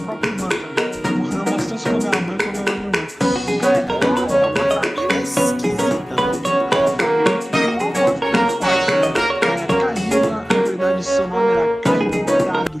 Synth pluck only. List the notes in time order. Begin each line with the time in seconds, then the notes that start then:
0.77 F#3 B3 D#4 A#4
1.04 F#3 B3 D#4 A#4
1.46 F#3 B3 D#4 A#4
1.85 F#3 B3 D#4 A#4
3.20 F#3 B3 C#4 B4
3.62 F#3 B3 C#4 B4
4.01 F#3 B3 C#4 B4
5.09 F#3 B3 C#4 B4
5.37 F#3 B3 C#4 B4
5.78 F#3 B3 C#4 B4
6.18 F#3 B3 C#4 B4
7.26 F#3 A#3 C#4 A#4
7.53 F#3 A#3 C#4 A#4
7.95 F#3 A#3 C#4 A#4
8.34 F#3 A#3 C#4 A#4
9.42 F#3 A#3 C#4 A#4
9.69 F#3 A#3 C#4 A#4
10.11 F#3 A#3 C#4 A#4
10.50 F#3 A#3 C#4 A#4
11.85 F3 C#4 D#4 B4
12.27 F3 C#4 D#4 B4